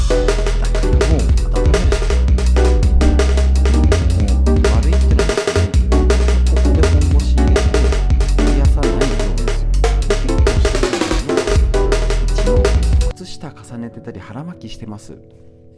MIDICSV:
0, 0, Header, 1, 4, 480
1, 0, Start_track
1, 0, Key_signature, 1, "minor"
1, 0, Tempo, 363636
1, 1814, Time_signature, 4, 2, 24, 8
1, 17307, End_track
2, 0, Start_track
2, 0, Title_t, "Synth stab"
2, 0, Program_c, 0, 62
2, 133, Note_on_c, 0, 62, 93
2, 133, Note_on_c, 0, 66, 86
2, 133, Note_on_c, 0, 67, 86
2, 133, Note_on_c, 0, 71, 105
2, 231, Note_off_c, 0, 67, 0
2, 232, Note_off_c, 0, 62, 0
2, 232, Note_off_c, 0, 66, 0
2, 232, Note_off_c, 0, 71, 0
2, 1094, Note_on_c, 0, 62, 80
2, 1094, Note_on_c, 0, 66, 71
2, 1094, Note_on_c, 0, 67, 74
2, 1094, Note_on_c, 0, 71, 85
2, 1192, Note_off_c, 0, 62, 0
2, 1192, Note_off_c, 0, 66, 0
2, 1192, Note_off_c, 0, 67, 0
2, 1192, Note_off_c, 0, 71, 0
2, 2054, Note_on_c, 0, 62, 86
2, 2054, Note_on_c, 0, 66, 83
2, 2054, Note_on_c, 0, 67, 80
2, 2054, Note_on_c, 0, 71, 101
2, 2152, Note_off_c, 0, 62, 0
2, 2152, Note_off_c, 0, 66, 0
2, 2152, Note_off_c, 0, 67, 0
2, 2152, Note_off_c, 0, 71, 0
2, 3385, Note_on_c, 0, 66, 82
2, 3385, Note_on_c, 0, 67, 87
2, 3385, Note_on_c, 0, 71, 103
2, 3386, Note_on_c, 0, 62, 92
2, 3519, Note_off_c, 0, 62, 0
2, 3519, Note_off_c, 0, 66, 0
2, 3519, Note_off_c, 0, 67, 0
2, 3519, Note_off_c, 0, 71, 0
2, 3974, Note_on_c, 0, 58, 95
2, 3974, Note_on_c, 0, 62, 86
2, 3974, Note_on_c, 0, 63, 87
2, 3974, Note_on_c, 0, 67, 102
2, 4072, Note_off_c, 0, 58, 0
2, 4072, Note_off_c, 0, 62, 0
2, 4072, Note_off_c, 0, 63, 0
2, 4072, Note_off_c, 0, 67, 0
2, 4933, Note_on_c, 0, 58, 78
2, 4933, Note_on_c, 0, 62, 72
2, 4933, Note_on_c, 0, 63, 71
2, 4934, Note_on_c, 0, 67, 87
2, 5032, Note_off_c, 0, 58, 0
2, 5032, Note_off_c, 0, 62, 0
2, 5032, Note_off_c, 0, 63, 0
2, 5032, Note_off_c, 0, 67, 0
2, 5894, Note_on_c, 0, 63, 81
2, 5895, Note_on_c, 0, 58, 90
2, 5895, Note_on_c, 0, 62, 81
2, 5895, Note_on_c, 0, 67, 102
2, 5992, Note_off_c, 0, 62, 0
2, 5992, Note_off_c, 0, 63, 0
2, 5992, Note_off_c, 0, 67, 0
2, 5993, Note_off_c, 0, 58, 0
2, 7813, Note_on_c, 0, 57, 94
2, 7814, Note_on_c, 0, 61, 87
2, 7814, Note_on_c, 0, 62, 88
2, 7815, Note_on_c, 0, 66, 103
2, 7912, Note_off_c, 0, 57, 0
2, 7912, Note_off_c, 0, 61, 0
2, 7912, Note_off_c, 0, 62, 0
2, 7912, Note_off_c, 0, 66, 0
2, 8773, Note_on_c, 0, 57, 79
2, 8773, Note_on_c, 0, 61, 73
2, 8773, Note_on_c, 0, 62, 71
2, 8773, Note_on_c, 0, 66, 86
2, 8871, Note_off_c, 0, 61, 0
2, 8871, Note_off_c, 0, 62, 0
2, 8872, Note_off_c, 0, 57, 0
2, 8872, Note_off_c, 0, 66, 0
2, 9734, Note_on_c, 0, 62, 84
2, 9734, Note_on_c, 0, 66, 99
2, 9735, Note_on_c, 0, 57, 89
2, 9735, Note_on_c, 0, 61, 82
2, 9832, Note_off_c, 0, 62, 0
2, 9832, Note_off_c, 0, 66, 0
2, 9833, Note_off_c, 0, 57, 0
2, 9833, Note_off_c, 0, 61, 0
2, 11067, Note_on_c, 0, 57, 93
2, 11067, Note_on_c, 0, 61, 87
2, 11068, Note_on_c, 0, 62, 88
2, 11068, Note_on_c, 0, 66, 102
2, 11200, Note_off_c, 0, 57, 0
2, 11200, Note_off_c, 0, 61, 0
2, 11200, Note_off_c, 0, 66, 0
2, 11201, Note_off_c, 0, 62, 0
2, 11656, Note_on_c, 0, 60, 92
2, 11656, Note_on_c, 0, 65, 89
2, 11656, Note_on_c, 0, 69, 104
2, 11657, Note_on_c, 0, 64, 86
2, 11753, Note_off_c, 0, 60, 0
2, 11753, Note_off_c, 0, 64, 0
2, 11753, Note_off_c, 0, 65, 0
2, 11753, Note_off_c, 0, 69, 0
2, 13574, Note_on_c, 0, 60, 87
2, 13574, Note_on_c, 0, 64, 84
2, 13574, Note_on_c, 0, 65, 81
2, 13574, Note_on_c, 0, 69, 101
2, 13672, Note_off_c, 0, 60, 0
2, 13672, Note_off_c, 0, 64, 0
2, 13672, Note_off_c, 0, 65, 0
2, 13672, Note_off_c, 0, 69, 0
2, 14904, Note_on_c, 0, 64, 85
2, 14904, Note_on_c, 0, 69, 102
2, 14905, Note_on_c, 0, 60, 94
2, 14905, Note_on_c, 0, 65, 85
2, 15039, Note_off_c, 0, 60, 0
2, 15039, Note_off_c, 0, 64, 0
2, 15039, Note_off_c, 0, 65, 0
2, 15039, Note_off_c, 0, 69, 0
2, 15494, Note_on_c, 0, 66, 84
2, 15494, Note_on_c, 0, 71, 102
2, 15495, Note_on_c, 0, 62, 91
2, 15495, Note_on_c, 0, 67, 88
2, 15592, Note_off_c, 0, 66, 0
2, 15592, Note_off_c, 0, 71, 0
2, 15593, Note_off_c, 0, 62, 0
2, 15593, Note_off_c, 0, 67, 0
2, 16454, Note_on_c, 0, 67, 75
2, 16455, Note_on_c, 0, 62, 80
2, 16455, Note_on_c, 0, 66, 74
2, 16455, Note_on_c, 0, 71, 87
2, 16552, Note_off_c, 0, 62, 0
2, 16552, Note_off_c, 0, 66, 0
2, 16552, Note_off_c, 0, 67, 0
2, 16552, Note_off_c, 0, 71, 0
2, 17307, End_track
3, 0, Start_track
3, 0, Title_t, "Sub bass"
3, 0, Program_c, 1, 38
3, 0, Note_on_c, 1, 28, 100
3, 245, Note_off_c, 1, 28, 0
3, 266, Note_on_c, 1, 28, 99
3, 1226, Note_on_c, 1, 33, 98
3, 1246, Note_off_c, 1, 28, 0
3, 1685, Note_off_c, 1, 33, 0
3, 1706, Note_on_c, 1, 28, 93
3, 2165, Note_off_c, 1, 28, 0
3, 2187, Note_on_c, 1, 28, 95
3, 2757, Note_off_c, 1, 28, 0
3, 2774, Note_on_c, 1, 35, 83
3, 2992, Note_off_c, 1, 35, 0
3, 3014, Note_on_c, 1, 35, 103
3, 3625, Note_on_c, 1, 28, 94
3, 3645, Note_off_c, 1, 35, 0
3, 3723, Note_off_c, 1, 28, 0
3, 3734, Note_on_c, 1, 36, 101
3, 4084, Note_off_c, 1, 36, 0
3, 4105, Note_on_c, 1, 36, 100
3, 5065, Note_on_c, 1, 41, 101
3, 5084, Note_off_c, 1, 36, 0
3, 5524, Note_off_c, 1, 41, 0
3, 5545, Note_on_c, 1, 36, 93
3, 6004, Note_off_c, 1, 36, 0
3, 6026, Note_on_c, 1, 36, 100
3, 6854, Note_on_c, 1, 31, 94
3, 6874, Note_off_c, 1, 36, 0
3, 6972, Note_off_c, 1, 31, 0
3, 7335, Note_on_c, 1, 41, 92
3, 7453, Note_off_c, 1, 41, 0
3, 7574, Note_on_c, 1, 35, 100
3, 7924, Note_off_c, 1, 35, 0
3, 7945, Note_on_c, 1, 35, 97
3, 8908, Note_on_c, 1, 40, 101
3, 8928, Note_off_c, 1, 35, 0
3, 9365, Note_off_c, 1, 40, 0
3, 9389, Note_on_c, 1, 35, 93
3, 9846, Note_off_c, 1, 35, 0
3, 9868, Note_on_c, 1, 35, 96
3, 10437, Note_off_c, 1, 35, 0
3, 10455, Note_on_c, 1, 30, 83
3, 10672, Note_off_c, 1, 30, 0
3, 10696, Note_on_c, 1, 30, 106
3, 11307, Note_on_c, 1, 35, 91
3, 11327, Note_off_c, 1, 30, 0
3, 11404, Note_off_c, 1, 35, 0
3, 11416, Note_on_c, 1, 26, 99
3, 11765, Note_off_c, 1, 26, 0
3, 11785, Note_on_c, 1, 26, 94
3, 12747, Note_on_c, 1, 31, 102
3, 12767, Note_off_c, 1, 26, 0
3, 13205, Note_off_c, 1, 31, 0
3, 13227, Note_on_c, 1, 26, 94
3, 13685, Note_off_c, 1, 26, 0
3, 13707, Note_on_c, 1, 26, 99
3, 14277, Note_off_c, 1, 26, 0
3, 14665, Note_on_c, 1, 29, 90
3, 14762, Note_off_c, 1, 29, 0
3, 15145, Note_on_c, 1, 29, 84
3, 15243, Note_off_c, 1, 29, 0
3, 15255, Note_on_c, 1, 28, 100
3, 15605, Note_off_c, 1, 28, 0
3, 15626, Note_on_c, 1, 28, 98
3, 16585, Note_on_c, 1, 33, 101
3, 16605, Note_off_c, 1, 28, 0
3, 17044, Note_off_c, 1, 33, 0
3, 17066, Note_on_c, 1, 28, 93
3, 17307, Note_off_c, 1, 28, 0
3, 17307, End_track
4, 0, Start_track
4, 0, Title_t, "Drums"
4, 136, Note_on_c, 9, 38, 54
4, 136, Note_on_c, 9, 46, 70
4, 268, Note_off_c, 9, 38, 0
4, 268, Note_off_c, 9, 46, 0
4, 375, Note_on_c, 9, 38, 121
4, 375, Note_on_c, 9, 46, 91
4, 507, Note_off_c, 9, 38, 0
4, 507, Note_off_c, 9, 46, 0
4, 508, Note_on_c, 9, 38, 43
4, 614, Note_off_c, 9, 38, 0
4, 614, Note_on_c, 9, 38, 55
4, 614, Note_on_c, 9, 46, 64
4, 746, Note_off_c, 9, 38, 0
4, 746, Note_off_c, 9, 46, 0
4, 854, Note_on_c, 9, 46, 91
4, 986, Note_off_c, 9, 46, 0
4, 986, Note_on_c, 9, 38, 52
4, 1094, Note_on_c, 9, 46, 72
4, 1118, Note_off_c, 9, 38, 0
4, 1226, Note_off_c, 9, 46, 0
4, 1226, Note_on_c, 9, 36, 94
4, 1333, Note_on_c, 9, 38, 117
4, 1333, Note_on_c, 9, 46, 87
4, 1358, Note_off_c, 9, 36, 0
4, 1465, Note_off_c, 9, 38, 0
4, 1465, Note_off_c, 9, 46, 0
4, 1466, Note_on_c, 9, 36, 92
4, 1574, Note_on_c, 9, 46, 78
4, 1598, Note_off_c, 9, 36, 0
4, 1706, Note_off_c, 9, 46, 0
4, 1706, Note_on_c, 9, 36, 95
4, 1814, Note_on_c, 9, 46, 90
4, 1838, Note_off_c, 9, 36, 0
4, 1946, Note_off_c, 9, 46, 0
4, 2055, Note_on_c, 9, 46, 68
4, 2186, Note_on_c, 9, 36, 91
4, 2187, Note_off_c, 9, 46, 0
4, 2293, Note_on_c, 9, 38, 120
4, 2293, Note_on_c, 9, 46, 92
4, 2318, Note_off_c, 9, 36, 0
4, 2425, Note_off_c, 9, 38, 0
4, 2425, Note_off_c, 9, 46, 0
4, 2426, Note_on_c, 9, 36, 90
4, 2535, Note_on_c, 9, 38, 102
4, 2535, Note_on_c, 9, 46, 76
4, 2558, Note_off_c, 9, 36, 0
4, 2666, Note_off_c, 9, 38, 0
4, 2666, Note_on_c, 9, 38, 38
4, 2667, Note_off_c, 9, 46, 0
4, 2774, Note_off_c, 9, 38, 0
4, 2774, Note_on_c, 9, 38, 49
4, 2774, Note_on_c, 9, 46, 63
4, 2906, Note_off_c, 9, 38, 0
4, 2906, Note_off_c, 9, 46, 0
4, 3014, Note_on_c, 9, 36, 87
4, 3145, Note_on_c, 9, 38, 34
4, 3145, Note_on_c, 9, 46, 58
4, 3146, Note_off_c, 9, 36, 0
4, 3252, Note_off_c, 9, 46, 0
4, 3252, Note_on_c, 9, 46, 87
4, 3277, Note_off_c, 9, 38, 0
4, 3384, Note_off_c, 9, 46, 0
4, 3385, Note_on_c, 9, 38, 51
4, 3494, Note_off_c, 9, 38, 0
4, 3494, Note_on_c, 9, 38, 38
4, 3494, Note_on_c, 9, 46, 70
4, 3626, Note_off_c, 9, 38, 0
4, 3626, Note_off_c, 9, 46, 0
4, 3733, Note_on_c, 9, 46, 88
4, 3734, Note_on_c, 9, 36, 114
4, 3865, Note_off_c, 9, 46, 0
4, 3866, Note_off_c, 9, 36, 0
4, 3974, Note_on_c, 9, 38, 53
4, 3974, Note_on_c, 9, 46, 69
4, 4106, Note_off_c, 9, 38, 0
4, 4106, Note_off_c, 9, 46, 0
4, 4212, Note_on_c, 9, 38, 121
4, 4212, Note_on_c, 9, 46, 92
4, 4344, Note_off_c, 9, 38, 0
4, 4344, Note_off_c, 9, 46, 0
4, 4344, Note_on_c, 9, 38, 43
4, 4453, Note_off_c, 9, 38, 0
4, 4453, Note_on_c, 9, 38, 56
4, 4453, Note_on_c, 9, 46, 69
4, 4585, Note_off_c, 9, 38, 0
4, 4585, Note_off_c, 9, 46, 0
4, 4693, Note_on_c, 9, 46, 91
4, 4824, Note_on_c, 9, 38, 52
4, 4825, Note_off_c, 9, 46, 0
4, 4932, Note_on_c, 9, 46, 74
4, 4956, Note_off_c, 9, 38, 0
4, 5064, Note_off_c, 9, 46, 0
4, 5065, Note_on_c, 9, 36, 88
4, 5171, Note_on_c, 9, 38, 117
4, 5171, Note_on_c, 9, 46, 90
4, 5197, Note_off_c, 9, 36, 0
4, 5303, Note_off_c, 9, 38, 0
4, 5303, Note_off_c, 9, 46, 0
4, 5305, Note_on_c, 9, 36, 92
4, 5412, Note_on_c, 9, 46, 82
4, 5437, Note_off_c, 9, 36, 0
4, 5544, Note_off_c, 9, 46, 0
4, 5545, Note_on_c, 9, 36, 92
4, 5652, Note_on_c, 9, 46, 88
4, 5677, Note_off_c, 9, 36, 0
4, 5784, Note_off_c, 9, 46, 0
4, 5893, Note_on_c, 9, 46, 69
4, 6025, Note_off_c, 9, 46, 0
4, 6025, Note_on_c, 9, 36, 92
4, 6131, Note_on_c, 9, 38, 119
4, 6131, Note_on_c, 9, 46, 90
4, 6157, Note_off_c, 9, 36, 0
4, 6263, Note_off_c, 9, 38, 0
4, 6263, Note_off_c, 9, 46, 0
4, 6265, Note_on_c, 9, 36, 96
4, 6373, Note_on_c, 9, 46, 78
4, 6397, Note_off_c, 9, 36, 0
4, 6503, Note_on_c, 9, 38, 47
4, 6505, Note_off_c, 9, 46, 0
4, 6613, Note_on_c, 9, 46, 61
4, 6635, Note_off_c, 9, 38, 0
4, 6745, Note_off_c, 9, 46, 0
4, 6745, Note_on_c, 9, 36, 81
4, 6852, Note_on_c, 9, 38, 110
4, 6852, Note_on_c, 9, 46, 83
4, 6877, Note_off_c, 9, 36, 0
4, 6984, Note_off_c, 9, 38, 0
4, 6984, Note_off_c, 9, 46, 0
4, 6984, Note_on_c, 9, 38, 101
4, 6984, Note_on_c, 9, 46, 77
4, 7094, Note_off_c, 9, 38, 0
4, 7094, Note_off_c, 9, 46, 0
4, 7094, Note_on_c, 9, 38, 101
4, 7094, Note_on_c, 9, 46, 80
4, 7226, Note_off_c, 9, 38, 0
4, 7226, Note_off_c, 9, 46, 0
4, 7226, Note_on_c, 9, 38, 98
4, 7226, Note_on_c, 9, 46, 76
4, 7334, Note_off_c, 9, 38, 0
4, 7334, Note_off_c, 9, 46, 0
4, 7334, Note_on_c, 9, 38, 107
4, 7334, Note_on_c, 9, 46, 78
4, 7466, Note_off_c, 9, 38, 0
4, 7466, Note_off_c, 9, 46, 0
4, 7574, Note_on_c, 9, 36, 111
4, 7574, Note_on_c, 9, 46, 90
4, 7706, Note_off_c, 9, 36, 0
4, 7706, Note_off_c, 9, 46, 0
4, 7814, Note_on_c, 9, 38, 52
4, 7814, Note_on_c, 9, 46, 71
4, 7946, Note_off_c, 9, 38, 0
4, 7946, Note_off_c, 9, 46, 0
4, 8053, Note_on_c, 9, 38, 122
4, 8053, Note_on_c, 9, 46, 89
4, 8185, Note_off_c, 9, 38, 0
4, 8185, Note_off_c, 9, 46, 0
4, 8185, Note_on_c, 9, 38, 42
4, 8293, Note_off_c, 9, 38, 0
4, 8293, Note_on_c, 9, 38, 57
4, 8293, Note_on_c, 9, 46, 66
4, 8425, Note_off_c, 9, 38, 0
4, 8425, Note_off_c, 9, 46, 0
4, 8535, Note_on_c, 9, 46, 88
4, 8666, Note_on_c, 9, 38, 50
4, 8667, Note_off_c, 9, 46, 0
4, 8775, Note_on_c, 9, 46, 71
4, 8798, Note_off_c, 9, 38, 0
4, 8907, Note_off_c, 9, 46, 0
4, 8907, Note_on_c, 9, 36, 92
4, 9017, Note_on_c, 9, 38, 113
4, 9017, Note_on_c, 9, 46, 90
4, 9039, Note_off_c, 9, 36, 0
4, 9148, Note_on_c, 9, 36, 94
4, 9149, Note_off_c, 9, 38, 0
4, 9149, Note_off_c, 9, 46, 0
4, 9258, Note_on_c, 9, 46, 82
4, 9280, Note_off_c, 9, 36, 0
4, 9388, Note_on_c, 9, 36, 94
4, 9390, Note_off_c, 9, 46, 0
4, 9498, Note_on_c, 9, 46, 90
4, 9520, Note_off_c, 9, 36, 0
4, 9630, Note_off_c, 9, 46, 0
4, 9738, Note_on_c, 9, 46, 70
4, 9868, Note_on_c, 9, 36, 94
4, 9870, Note_off_c, 9, 46, 0
4, 9978, Note_on_c, 9, 38, 120
4, 9978, Note_on_c, 9, 46, 95
4, 10000, Note_off_c, 9, 36, 0
4, 10109, Note_on_c, 9, 36, 96
4, 10110, Note_off_c, 9, 38, 0
4, 10110, Note_off_c, 9, 46, 0
4, 10219, Note_on_c, 9, 38, 106
4, 10219, Note_on_c, 9, 46, 75
4, 10241, Note_off_c, 9, 36, 0
4, 10351, Note_off_c, 9, 38, 0
4, 10351, Note_off_c, 9, 46, 0
4, 10352, Note_on_c, 9, 38, 39
4, 10460, Note_off_c, 9, 38, 0
4, 10460, Note_on_c, 9, 38, 52
4, 10460, Note_on_c, 9, 46, 63
4, 10592, Note_off_c, 9, 38, 0
4, 10592, Note_off_c, 9, 46, 0
4, 10697, Note_on_c, 9, 36, 91
4, 10829, Note_off_c, 9, 36, 0
4, 10830, Note_on_c, 9, 38, 33
4, 10830, Note_on_c, 9, 46, 59
4, 10936, Note_off_c, 9, 46, 0
4, 10936, Note_on_c, 9, 46, 90
4, 10962, Note_off_c, 9, 38, 0
4, 11068, Note_off_c, 9, 46, 0
4, 11068, Note_on_c, 9, 38, 54
4, 11178, Note_off_c, 9, 38, 0
4, 11178, Note_on_c, 9, 38, 39
4, 11178, Note_on_c, 9, 46, 69
4, 11310, Note_off_c, 9, 38, 0
4, 11310, Note_off_c, 9, 46, 0
4, 11416, Note_on_c, 9, 36, 112
4, 11416, Note_on_c, 9, 46, 90
4, 11548, Note_off_c, 9, 36, 0
4, 11548, Note_off_c, 9, 46, 0
4, 11657, Note_on_c, 9, 38, 54
4, 11657, Note_on_c, 9, 46, 72
4, 11789, Note_off_c, 9, 38, 0
4, 11789, Note_off_c, 9, 46, 0
4, 11895, Note_on_c, 9, 38, 120
4, 11895, Note_on_c, 9, 46, 91
4, 12027, Note_off_c, 9, 38, 0
4, 12027, Note_off_c, 9, 46, 0
4, 12027, Note_on_c, 9, 38, 43
4, 12137, Note_off_c, 9, 38, 0
4, 12137, Note_on_c, 9, 38, 54
4, 12137, Note_on_c, 9, 46, 67
4, 12269, Note_off_c, 9, 38, 0
4, 12269, Note_off_c, 9, 46, 0
4, 12377, Note_on_c, 9, 46, 91
4, 12509, Note_off_c, 9, 46, 0
4, 12510, Note_on_c, 9, 38, 54
4, 12642, Note_off_c, 9, 38, 0
4, 12856, Note_on_c, 9, 46, 80
4, 12988, Note_off_c, 9, 46, 0
4, 12988, Note_on_c, 9, 38, 103
4, 12988, Note_on_c, 9, 46, 59
4, 13120, Note_off_c, 9, 38, 0
4, 13120, Note_off_c, 9, 46, 0
4, 13228, Note_on_c, 9, 46, 75
4, 13337, Note_off_c, 9, 46, 0
4, 13337, Note_on_c, 9, 38, 102
4, 13337, Note_on_c, 9, 46, 62
4, 13469, Note_off_c, 9, 38, 0
4, 13469, Note_off_c, 9, 46, 0
4, 13577, Note_on_c, 9, 46, 83
4, 13707, Note_on_c, 9, 36, 96
4, 13709, Note_off_c, 9, 46, 0
4, 13816, Note_on_c, 9, 38, 123
4, 13816, Note_on_c, 9, 46, 91
4, 13839, Note_off_c, 9, 36, 0
4, 13947, Note_on_c, 9, 36, 97
4, 13948, Note_off_c, 9, 38, 0
4, 13948, Note_off_c, 9, 46, 0
4, 14056, Note_on_c, 9, 38, 106
4, 14056, Note_on_c, 9, 46, 75
4, 14079, Note_off_c, 9, 36, 0
4, 14187, Note_off_c, 9, 38, 0
4, 14187, Note_off_c, 9, 46, 0
4, 14187, Note_on_c, 9, 38, 103
4, 14187, Note_on_c, 9, 46, 77
4, 14295, Note_off_c, 9, 38, 0
4, 14295, Note_off_c, 9, 46, 0
4, 14295, Note_on_c, 9, 38, 108
4, 14295, Note_on_c, 9, 46, 81
4, 14427, Note_off_c, 9, 38, 0
4, 14427, Note_off_c, 9, 46, 0
4, 14428, Note_on_c, 9, 38, 105
4, 14428, Note_on_c, 9, 46, 78
4, 14535, Note_off_c, 9, 38, 0
4, 14535, Note_off_c, 9, 46, 0
4, 14535, Note_on_c, 9, 38, 110
4, 14535, Note_on_c, 9, 46, 83
4, 14666, Note_off_c, 9, 38, 0
4, 14666, Note_off_c, 9, 46, 0
4, 14666, Note_on_c, 9, 38, 97
4, 14666, Note_on_c, 9, 46, 75
4, 14774, Note_off_c, 9, 46, 0
4, 14774, Note_on_c, 9, 46, 79
4, 14798, Note_off_c, 9, 38, 0
4, 14905, Note_on_c, 9, 38, 46
4, 14906, Note_off_c, 9, 46, 0
4, 15013, Note_off_c, 9, 38, 0
4, 15013, Note_on_c, 9, 38, 105
4, 15013, Note_on_c, 9, 46, 81
4, 15145, Note_off_c, 9, 38, 0
4, 15145, Note_off_c, 9, 46, 0
4, 15145, Note_on_c, 9, 38, 86
4, 15145, Note_on_c, 9, 46, 64
4, 15200, Note_off_c, 9, 38, 0
4, 15200, Note_off_c, 9, 46, 0
4, 15200, Note_on_c, 9, 38, 85
4, 15200, Note_on_c, 9, 46, 64
4, 15254, Note_off_c, 9, 46, 0
4, 15254, Note_on_c, 9, 46, 90
4, 15255, Note_on_c, 9, 36, 110
4, 15332, Note_off_c, 9, 38, 0
4, 15386, Note_off_c, 9, 46, 0
4, 15387, Note_off_c, 9, 36, 0
4, 15495, Note_on_c, 9, 38, 52
4, 15495, Note_on_c, 9, 46, 71
4, 15627, Note_off_c, 9, 38, 0
4, 15627, Note_off_c, 9, 46, 0
4, 15735, Note_on_c, 9, 38, 118
4, 15735, Note_on_c, 9, 46, 91
4, 15866, Note_off_c, 9, 38, 0
4, 15866, Note_on_c, 9, 38, 43
4, 15867, Note_off_c, 9, 46, 0
4, 15973, Note_off_c, 9, 38, 0
4, 15973, Note_on_c, 9, 38, 54
4, 15973, Note_on_c, 9, 46, 68
4, 16105, Note_off_c, 9, 38, 0
4, 16105, Note_off_c, 9, 46, 0
4, 16212, Note_on_c, 9, 46, 89
4, 16344, Note_off_c, 9, 46, 0
4, 16344, Note_on_c, 9, 38, 54
4, 16452, Note_on_c, 9, 46, 72
4, 16476, Note_off_c, 9, 38, 0
4, 16584, Note_off_c, 9, 46, 0
4, 16585, Note_on_c, 9, 36, 88
4, 16693, Note_on_c, 9, 38, 113
4, 16693, Note_on_c, 9, 46, 88
4, 16717, Note_off_c, 9, 36, 0
4, 16825, Note_off_c, 9, 38, 0
4, 16825, Note_off_c, 9, 46, 0
4, 16825, Note_on_c, 9, 36, 93
4, 16932, Note_on_c, 9, 46, 83
4, 16957, Note_off_c, 9, 36, 0
4, 17064, Note_off_c, 9, 46, 0
4, 17066, Note_on_c, 9, 36, 89
4, 17173, Note_on_c, 9, 46, 91
4, 17198, Note_off_c, 9, 36, 0
4, 17305, Note_off_c, 9, 46, 0
4, 17307, End_track
0, 0, End_of_file